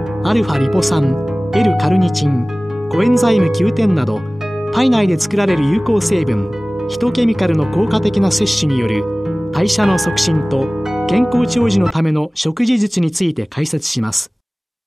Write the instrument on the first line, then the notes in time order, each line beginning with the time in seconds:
harp
Already playing: C#2 E3 C#4 G#4 G#5 A#5
0.06 G#2
0.30 C#4
0.53 G#4 E5
0.79 C#4
1.02 E3
1.28 G#2
1.53 G#2 F#5
1.78 G#3
2.01 D#3
2.25 C#4
2.49 G#4
2.70 C#4
2.93 D#3 B4
3.16 G#3
3.39 G#2 C#5
3.65 D#3
3.89 G#3
4.16 C#4
4.41 G#4 D#5
4.67 C#4
4.93 D#3
5.21 G#3
5.48 C#2 C#5
5.76 G#2
6.01 E3
6.28 D#4
6.53 B4
6.79 D#4
7.07 E3
7.34 G#2
7.62 C#2
7.87 E3
8.15 G#2
8.40 D#4
8.69 B4
8.95 D#4
9.25 E3
9.55 G#2
9.82 C#2 G#5 G#6
10.10 G#2
10.35 E3
10.62 D#4
10.85 B4 F#5 F#6
11.09 D#4
11.34 E3
11.61 G#2
11.85 C#2 E6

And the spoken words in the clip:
アルファリポ酸、L カルニチン、コエンザイム Q10 など、体内で作られる有効成分、ヒトケミカルの効果的な摂取による代謝の促進と健康長寿のための食事術について解説します。